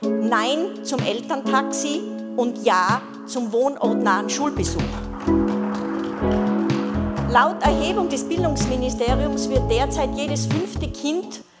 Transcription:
<<
  \new Staff \with { instrumentName = "Synth keys" } { \time 4/4 \key a \lydian \tempo 4 = 63 <a cis' e' gis' cis''>4. <a cis' e' gis' cis''>2~ <a cis' e' gis' cis''>8 | <gis cis' e' fis' b'>4. <gis cis' e' fis' b'>4 <gis cis' e' fis' b'>4. | <a cis' e' gis' cis''>4. <a cis' e' gis' cis''>2~ <a cis' e' gis' cis''>8 | }
  \new Staff \with { instrumentName = "Clean electric guitar" } { \time 4/4 \key a \lydian r1 | r2 r8 <gis cis' fis'>8 r16 <gis cis' e'>8. | <a cis' gis'>8 r16 <a cis' gis'>8. r8 <a cis' gis'>8. r4 r16 | }
  \new Staff \with { instrumentName = "FM bass" } { \clef bass \time 4/4 \key a \lydian r1 | r8. e,,8 r16 e,,16 r8. e,,16 r8 e,,16 cis,16 r16 | r8. a,,8 r16 a,,16 r16 a,,8 r16 a,16 r16 e,,16 r8 | }
  \new DrumStaff \with { instrumentName = "Drums" } \drummode { \time 4/4 hh16 hh16 hh16 hh16 <hh sn>16 hh16 hh16 hh16 hh16 hh8 hh16 <hh sn>16 hh16 hh16 hh16 | hh16 hh16 hh16 hh16 <hh sn>16 hh16 hh16 hh16 hh16 hh8 <hh sn>16 <hh sn>16 hh16 hh16 hh16 | <cymc hh bd>16 hh16 hh16 hh16 <hh sn>16 hh16 <hh bd>16 hh16 <hh bd>16 hh8 hh16 <hh sn>16 hh16 hh16 hh16 | }
>>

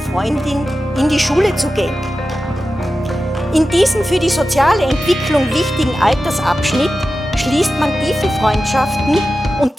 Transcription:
<<
  \new Staff \with { instrumentName = "Overdriven electric guitar" } { \time 4/4 \key c \minor \tempo 4 = 99 r1 | r1 | ees''4 c''4 d''4 ees''4 | f''8 ees''4 g''8 aes''4 aes''8. r16 | }
  \new Staff \with { instrumentName = "Felt piano" } { \time 4/4 \key c \minor r8 d''8 c''8 ees''4 d''4 c''8 | r8 ees''8 c''8 d''4 c''4 c''8 | r8 ees''8 c''8 ees'4 d'''4 d'''8 | r8 ees''8 c''8 ees''4 d''4 d''8 | }
  \new Staff \with { instrumentName = "Clean electric guitar" } { \time 4/4 \key c \minor f,8 f8 c'8 aes8 f'8 c'8 f'8 c'8 | bes,8 f8 f'8 bes8 bes'8 f'8 bes'8 f'8 | c,8 c8 g8 g,8 c8 g,8 g8 c8 | aes,8 c'8 ees'8 aes8 c'8 aes8 ees'8 c'8 | }
  \new Staff \with { instrumentName = "Analog synth pad" } { \clef bass \time 4/4 \key c \minor <f aes c'>1 | <c bes f'>1 | ees1 | <c aes ees'>1 | }
  \new Staff \with { instrumentName = "Picked electric bass" } { \clef bass \time 4/4 \key c \minor c,,1 | c,,1 | c,,1 | c,,1 | }
  \new DrumStaff \with { instrumentName = "Drums" } \drummode { \time 4/4 r4 r4 r4 r4 | r4 r4 r4 r4 | <cymc bd tomfh>4 r8 tomfh8 <bd tomfh>8. tomfh16 sn8 <bd tomfh>8 | <bd tomfh>4 r8 tomfh8 <bd tomfh>8. tomfh16 sn8 <bd tomfh>8 | }
>>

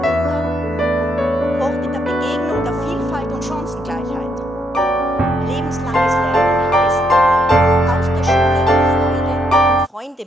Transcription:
<<
  \new Staff \with { instrumentName = "Grand piano" } { \time 6/8 \key a \major \tempo 4. = 50 e''4 d''8 cis''4 b'8 | a'4. r4 <d'' g'' bes'' d'''>8~ | \key f \major <d'' g'' bes'' d'''>4 <c'' f'' a'' c'''>8 <a' d'' f'' a''>8 <d'' g'' bes'' d'''>8 <c'' f'' a'' c'''>8 | <a' d'' f'' a''>4 <g' c'' e'' g''>8 <a' d'' f'' a''>4 <d'' g'' bes'' d'''>8 | }
  \new Staff \with { instrumentName = "Grand piano" } { \time 6/8 \key a \major e,16 d'16 b16 a16 b16 a16 b16 d'16 b16 d'16 fis'16 d'16 | a,,16 cis'16 b16 a16 b16 a16 b16 cis'16 b16 cis'16 fis'16 cis'16 | \key f \major <f,, f,>4. <c' f'>4. | <f,, f,>4. <c' d'>4. | }
>>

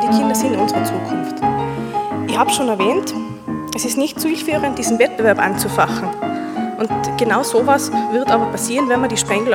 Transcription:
<<
  \new Staff \with { instrumentName = "Upright piano" } { \time 2/4 \key des \major \tempo 4 = 88 <aes' aes''>16 <a' a''>8 <aes' aes''>16 <f' f''>8 <ges' ges''>8 | <aes' aes''>16 <bes' bes''>8 <aes' aes''>8 <bes' bes''>16 <aes' aes''>8 | <c'' c'''>2~ | <c'' c'''>8 <aes' aes''>16 <ges' ges''>16 <f' f''>16 <ges' ges''>8 <aes' aes''>16~ |
<aes' aes''>16 <bes' bes''>8 <aes' aes''>16 <f' f''>8 <ges' ges''>8 | <aes' aes''>8. <bes' bes''>8. <aes' aes''>8 | <aes' aes''>16 <bes' bes''>8 <c'' c'''>16 <bes' bes''>8 <des'' des'''>8 | }
  \new Staff \with { instrumentName = "Upright piano" } { \clef bass \time 2/4 \key des \major <ges, a>8 <aes, c'>8 <a, des'>8 <c ees'>8 | <des, des>8 <aes des' f'>8 <aes,, aes,>8 <aes des' f'>8 | <aes,, aes,>8 <aes ees'>8 <ees, ees>8 <aes ees'>8 | <aes,, aes,>8 <ees,, ees,>8 <aes ees'>8 <aes,, aes,>8 |
<des, des>8 <aes des' f'>8 <aes,, aes,>8 <aes des' f'>8 | <des, des>8 <aes des' f'>8 <aes,, aes,>8 <aes des' f'>8 | <ges,, ges,>8 <ges des'>8 <des, des>8 <ges des'>8 | }
>>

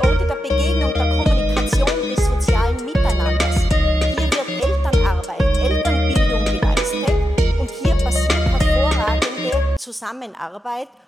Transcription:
<<
  \new Staff \with { instrumentName = "Synth pluck" } { \time 4/4 \key aes \dorian \tempo 4 = 98 bes'8 r16 des''16 r16 ees''16 f''16 r16 ees''8. r16 ces''16 r16 aes'16 r16 | bes'8 r16 des''16 r16 ees''16 f''16 r16 ees''8. r8. des''16 r16 | bes'8 r16 des''16 r16 ees''16 f''16 r16 ees''8. r16 ces''16 r16 aes'16 r16 | bes'8 r16 des''16 r16 ees''16 f''16 r16 ees''8. r8. des''16 r16 | }
  \new Staff \with { instrumentName = "Tonewheel organ" } { \time 4/4 \key aes \dorian <g ees' bes'>16 r8 <g ees' bes'>8. <g ees' bes'>8 <aes ees' ces''>8. <aes ees' ces''>16 r16 <aes ees' ces''>16 r8 | <ges f' ees''>16 r8 <ges f' ees''>8. <ges f' ees''>8 <f ees' des''>8. <f ees' des''>16 r16 <f ees' des''>16 r8 | <g ees' bes'>16 r8 <g ees' bes'>8. <g ees' bes'>8 <aes ees' ces''>8. <aes ees' ces''>16 r16 <aes ees' ces''>16 r8 | <ges f' ees''>16 r8 <ges f' ees''>8. <ges f' ees''>8 <f ees' des''>8. <f ees' des''>16 r16 <f ees' des''>16 r8 | }
  \new Staff \with { instrumentName = "Sub bass" } { \clef bass \time 4/4 \key aes \dorian ees,8 r16 des,8. ees,8 aes,,8. aes,,16 r8 des,8 | ees,8 r16 des,8. ees,8 des,8. des,16 r8 des,8 | ees,8 r16 des,8. ees,8 aes,,8. aes,,16 r8 des,8 | ees,8 r16 des,8. ees,8 des,8. des,16 r8 des,8 | }
  \new DrumStaff \with { instrumentName = "Drums" } \drummode { \time 4/4 bd4 r4 bd8 sn16 <bd ss>16 sn8 bd8 | <hh bd>8 hh16 bd16 hh8 <hh sn>16 bd16 <hh bd>8 <hh sn>16 ss16 <hh sn>8 hh8 | <hh bd>8 hh16 bd16 hh8 hh8 <hh bd>8 <hh sn>16 <bd ss>16 <hh sn>8 <hh bd>8 | <hh bd>8 hh16 bd16 hh8 <hh sn>16 bd16 <hh bd>8 <hh sn>16 ss16 <hh sn>8 hh8 | }
>>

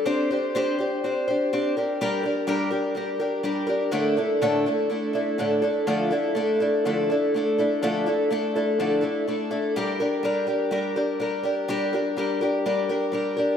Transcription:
\new Staff \with { instrumentName = "Twelve-string acoustic guitar" } { \time 4/4 \key g \dorian \tempo 4 = 124 <c' d' g' c''>8 <d' g' c''>8 <c' d' g' c''>8 <d' g' c''>8 <c' d' g' c''>8 <d' g' c''>8 <c' d' g' c''>8 <d' g' bes'>8 | <g d' g' bes'>8 <d' g' bes'>8 <g d' g' bes'>8 <d' g' bes'>8 <g d' g' bes'>8 <d' g' bes'>8 <g d' g' bes'>8 <d' g' bes'>8 | <a, d a d' e' a'>8 <a d' e' a'>8 <a, d a d' e' a'>8 <a d' e' a'>8 <a d' e' a'>8 <a d' e' a'>8 <a, d a d' e' a'>8 <a d' e' a'>8 | <d f a d' e' a'>8 <a d' e' a'>8 <a d' e' a'>8 <a d' e' a'>8 <d f a d' e' a'>8 <a d' e' a'>8 <a d' e' a'>8 <a d' e' a'>8 |
<d f a d' e' a'>8 <a d' e' a'>8 <a d' e' a'>8 <a d' e' a'>8 <d f a d' e' a'>8 <a d' e' a'>8 <a d' e' a'>8 <a d' e' a'>8 | <g d' g' bes'>8 <d' g' bes'>8 <g d' g' bes'>8 <d' g' bes'>8 <g d' g' bes'>8 <d' g' bes'>8 <g d' g' bes'>8 <d' g' bes'>8 | <g d' g' bes'>8 <d' g' bes'>8 <g d' g' bes'>8 <d' g' bes'>8 <g d' g' bes'>8 <d' g' bes'>8 <g d' g' bes'>8 <d' g' bes'>8 | }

